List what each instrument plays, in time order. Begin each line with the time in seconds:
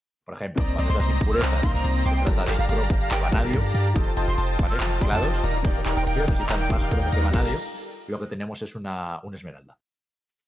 0.55 808-style bass C2, felt piano C3 A#3 D#4, supersaw synth C4 C5 D5 D#5 A#5, digital synth lead A#5, kick, closed hi-hat
0.59 felt piano D5
0.79 808-style bass C2, supersaw synth C4 C5 D5 D#5 A#5, digital synth lead A#5, closed hi-hat
0.89 808-style bass C2, supersaw synth C4 C5 D5 D#5 C6, flute C6, digital synth lead C6
1.00 808-style bass C2, supersaw synth C4 C5 D5 D#5 A#5, digital synth lead A#5, flute C6, closed hi-hat
1.21 808-style bass C2, supersaw synth C4 C5 D5 D#5, digital synth lead A#5, kick, closed hi-hat
1.32 flute F6
1.42 808-style bass C2, supersaw synth C4 C5 D5 D#5 A#5, digital synth lead A#5, clap, closed hi-hat
1.62 808-style bass C2, felt piano C3 A#3 D#4 F5, supersaw synth C4 C5 D5 D#5 A#5, digital synth lead A#5, flute C6, kick, closed hi-hat
1.74 808-style bass C2, supersaw synth C4 C5 D5 D#5 A#5, flute A#5, digital synth lead A#5
1.84 808-style bass C2, supersaw synth C4 C5 D5 D#5 A#5, digital synth lead A#5, closed hi-hat
2.05 808-style bass C2, supersaw synth C4 C5 D5 D#5 C6, flute G5, digital synth lead C6, closed hi-hat
2.16 flute G5
2.25 808-style bass G1, felt piano G3 F4 A4, supersaw synth G4 D5 F5 A5 A#5, digital synth lead A#5, kick, closed hi-hat
2.29 felt piano A#4
2.48 808-style bass G1, supersaw synth G4 D5 F5 A5 A#5, digital synth lead A#5, clap, closed hi-hat
2.58 808-style bass G1, supersaw synth G4 D5 F5 A5 A#5, flute F5, digital synth lead A#5
2.69 808-style bass G1, supersaw synth G4 D5 F5 A5 A#5, flute F5, digital synth lead A#5, closed hi-hat
2.90 808-style bass G1, supersaw synth G4, digital synth lead A#5, kick, closed hi-hat
3.01 flute F5
3.11 808-style bass G1, supersaw synth G4 D5 F5 A5 A#5, flute G5, digital synth lead A#5, clap, closed hi-hat
3.22 flute G5
3.31 808-style bass G1, felt piano G3 F4 A4 A#4, supersaw synth G4 D5 F5 A5 A#5, digital synth lead A#5, kick, closed hi-hat
3.43 808-style bass G1, supersaw synth G4 D5 F5 A5 A#5, digital synth lead A#5
3.53 808-style bass G2, supersaw synth G4 D5 F5 A5 A#5, digital synth lead A#5, kick, closed hi-hat
3.74 808-style bass G2, supersaw synth G4 D5 F5 A5 A#5, digital synth lead A#5, closed hi-hat
3.94 808-style bass F1, felt piano F3 D#4 G4 A4, supersaw synth F4 C5 D#5 G5 A5, digital synth lead A5, kick, closed hi-hat
4.17 808-style bass F1, supersaw synth F4 C5 D#5 G5 A5, digital synth lead A5, closed hi-hat
4.28 808-style bass F1, supersaw synth F4 C5 D#5 G5 C6, flute C6, digital synth lead C6
4.38 808-style bass F1, supersaw synth F4 C5 D#5 G5 A5, digital synth lead A5, flute C6, closed hi-hat
4.59 808-style bass F1, supersaw synth F4 C5 A5, digital synth lead A5, kick, closed hi-hat
4.70 flute F6
4.80 808-style bass F1, supersaw synth F4 C5 D#5 G5 A5, digital synth lead A5, clap, closed hi-hat
5.00 808-style bass F1, felt piano F3 D#4 G4 D5, digital synth lead A5, flute C6, kick, closed hi-hat
5.12 808-style bass F2, supersaw synth F4 C5 D#5 G5 A5, digital synth lead A5, flute A5
5.22 808-style bass F1, supersaw synth F4 C5 D#5 G5 A5, digital synth lead A5, closed hi-hat
5.43 808-style bass D#1, supersaw synth D#4 A#4 D5 F5 A#5, digital synth lead A#5, closed hi-hat
5.63 felt piano D#3 D#4 G4, supersaw synth D#4 A#4 D5 F5 G5, digital synth lead G5, kick, closed hi-hat
5.67 felt piano D5
5.86 808-style bass D#1, supersaw synth D#4 A#4 D5 F5 G5, digital synth lead G5, clap, closed hi-hat
5.96 808-style bass D#1, supersaw synth D#4 A#4 D5 F5 A#5, flute G5, digital synth lead A#5
6.07 808-style bass D#1, supersaw synth D#4 A#4 D5 F5 G5, flute G5, digital synth lead G5, closed hi-hat
6.28 808-style bass D#1, supersaw synth D#4 A#4 D5 F5 G5, digital synth lead G5, kick, closed hi-hat
6.39 flute A#5
6.49 808-style bass D#1, supersaw synth D#4 A#4 D5 F5 G5, digital synth lead G5, flute A#5, clap, closed hi-hat
6.59 flute G5
6.69 808-style bass D#1, felt piano D#3 D#4 G4 F5, supersaw synth D#4 F5 C6, digital synth lead C6, kick, closed hi-hat
6.81 808-style bass D#1, supersaw synth D#4 A#4 D5 F5 G5, flute F5, digital synth lead G5
6.91 808-style bass D#2, supersaw synth D#4 A#4 D5 F5 G5, flute F5, digital synth lead G5, kick, closed hi-hat
7.12 808-style bass D#2, supersaw synth D#4 A#4 D5 F5 A#5, digital synth lead A#5, closed hi-hat
7.31 808-style bass G1, felt piano G3 F4 A4, supersaw synth G4 D5 F5 A5 A#5, digital synth lead A#5, kick, crash
7.37 felt piano A#4